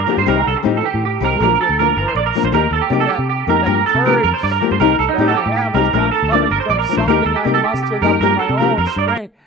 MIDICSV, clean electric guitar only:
0, 0, Header, 1, 3, 480
1, 0, Start_track
1, 0, Key_signature, -2, "major"
1, 0, Tempo, 378072
1, 1784, Time_signature, 12, 3, 24, 8
1, 11651, End_track
2, 0, Start_track
2, 0, Title_t, "Clean electric guitar"
2, 0, Program_c, 0, 27
2, 0, Note_on_c, 0, 70, 65
2, 217, Note_off_c, 0, 70, 0
2, 233, Note_on_c, 0, 72, 70
2, 343, Note_off_c, 0, 72, 0
2, 360, Note_on_c, 0, 70, 94
2, 580, Note_off_c, 0, 70, 0
2, 603, Note_on_c, 0, 69, 92
2, 708, Note_off_c, 0, 69, 0
2, 981, Note_on_c, 0, 69, 79
2, 1077, Note_off_c, 0, 69, 0
2, 1084, Note_on_c, 0, 67, 91
2, 1303, Note_off_c, 0, 67, 0
2, 1336, Note_on_c, 0, 67, 70
2, 1549, Note_off_c, 0, 67, 0
2, 1581, Note_on_c, 0, 70, 92
2, 1792, Note_off_c, 0, 70, 0
2, 1809, Note_on_c, 0, 70, 89
2, 2025, Note_off_c, 0, 70, 0
2, 2041, Note_on_c, 0, 69, 83
2, 2261, Note_off_c, 0, 69, 0
2, 2276, Note_on_c, 0, 70, 77
2, 2495, Note_off_c, 0, 70, 0
2, 2511, Note_on_c, 0, 70, 80
2, 2622, Note_off_c, 0, 70, 0
2, 2640, Note_on_c, 0, 72, 77
2, 2741, Note_off_c, 0, 72, 0
2, 2747, Note_on_c, 0, 74, 79
2, 2860, Note_off_c, 0, 74, 0
2, 2870, Note_on_c, 0, 70, 73
2, 3095, Note_off_c, 0, 70, 0
2, 3105, Note_on_c, 0, 72, 69
2, 3217, Note_off_c, 0, 72, 0
2, 3222, Note_on_c, 0, 70, 94
2, 3452, Note_off_c, 0, 70, 0
2, 3463, Note_on_c, 0, 69, 83
2, 3573, Note_on_c, 0, 67, 76
2, 3578, Note_off_c, 0, 69, 0
2, 3806, Note_off_c, 0, 67, 0
2, 3811, Note_on_c, 0, 69, 81
2, 3922, Note_on_c, 0, 67, 83
2, 3932, Note_off_c, 0, 69, 0
2, 4161, Note_off_c, 0, 67, 0
2, 4182, Note_on_c, 0, 67, 69
2, 4411, Note_off_c, 0, 67, 0
2, 4435, Note_on_c, 0, 70, 89
2, 4633, Note_off_c, 0, 70, 0
2, 4648, Note_on_c, 0, 70, 89
2, 4884, Note_off_c, 0, 70, 0
2, 4901, Note_on_c, 0, 69, 84
2, 5131, Note_off_c, 0, 69, 0
2, 5152, Note_on_c, 0, 70, 76
2, 5356, Note_off_c, 0, 70, 0
2, 5372, Note_on_c, 0, 70, 89
2, 5492, Note_off_c, 0, 70, 0
2, 5506, Note_on_c, 0, 72, 79
2, 5619, Note_off_c, 0, 72, 0
2, 5626, Note_on_c, 0, 74, 76
2, 5727, Note_off_c, 0, 74, 0
2, 5732, Note_on_c, 0, 70, 73
2, 5966, Note_off_c, 0, 70, 0
2, 5988, Note_on_c, 0, 72, 63
2, 6090, Note_off_c, 0, 72, 0
2, 6095, Note_on_c, 0, 70, 99
2, 6327, Note_off_c, 0, 70, 0
2, 6334, Note_on_c, 0, 69, 82
2, 6453, Note_off_c, 0, 69, 0
2, 6456, Note_on_c, 0, 63, 81
2, 6688, Note_off_c, 0, 63, 0
2, 6702, Note_on_c, 0, 69, 89
2, 6811, Note_on_c, 0, 67, 85
2, 6817, Note_off_c, 0, 69, 0
2, 7045, Note_off_c, 0, 67, 0
2, 7061, Note_on_c, 0, 67, 74
2, 7290, Note_off_c, 0, 67, 0
2, 7294, Note_on_c, 0, 70, 85
2, 7527, Note_off_c, 0, 70, 0
2, 7540, Note_on_c, 0, 70, 96
2, 7758, Note_off_c, 0, 70, 0
2, 7763, Note_on_c, 0, 69, 86
2, 8001, Note_off_c, 0, 69, 0
2, 8025, Note_on_c, 0, 74, 75
2, 8252, Note_off_c, 0, 74, 0
2, 8270, Note_on_c, 0, 70, 89
2, 8374, Note_off_c, 0, 70, 0
2, 8379, Note_on_c, 0, 72, 69
2, 8495, Note_off_c, 0, 72, 0
2, 8503, Note_on_c, 0, 74, 85
2, 8610, Note_off_c, 0, 74, 0
2, 8615, Note_on_c, 0, 70, 71
2, 8847, Note_off_c, 0, 70, 0
2, 8856, Note_on_c, 0, 72, 74
2, 8974, Note_off_c, 0, 72, 0
2, 8987, Note_on_c, 0, 70, 106
2, 9210, Note_off_c, 0, 70, 0
2, 9215, Note_on_c, 0, 69, 81
2, 9333, Note_off_c, 0, 69, 0
2, 9342, Note_on_c, 0, 67, 81
2, 9571, Note_off_c, 0, 67, 0
2, 9572, Note_on_c, 0, 69, 92
2, 9691, Note_off_c, 0, 69, 0
2, 9704, Note_on_c, 0, 67, 85
2, 9923, Note_off_c, 0, 67, 0
2, 9938, Note_on_c, 0, 67, 73
2, 10169, Note_off_c, 0, 67, 0
2, 10182, Note_on_c, 0, 70, 90
2, 10406, Note_off_c, 0, 70, 0
2, 10421, Note_on_c, 0, 70, 98
2, 10649, Note_off_c, 0, 70, 0
2, 10654, Note_on_c, 0, 69, 79
2, 10882, Note_off_c, 0, 69, 0
2, 10887, Note_on_c, 0, 70, 77
2, 11123, Note_off_c, 0, 70, 0
2, 11149, Note_on_c, 0, 70, 87
2, 11258, Note_off_c, 0, 70, 0
2, 11263, Note_on_c, 0, 72, 77
2, 11378, Note_off_c, 0, 72, 0
2, 11408, Note_on_c, 0, 74, 80
2, 11511, Note_off_c, 0, 74, 0
2, 11524, Note_on_c, 0, 70, 76
2, 11651, Note_off_c, 0, 70, 0
2, 11651, End_track
3, 0, Start_track
3, 0, Title_t, "Muted clean electric guitar strokes"
3, 726, Note_on_c, 9, 29, 74
3, 853, Note_off_c, 9, 29, 0
3, 11651, End_track
0, 0, End_of_file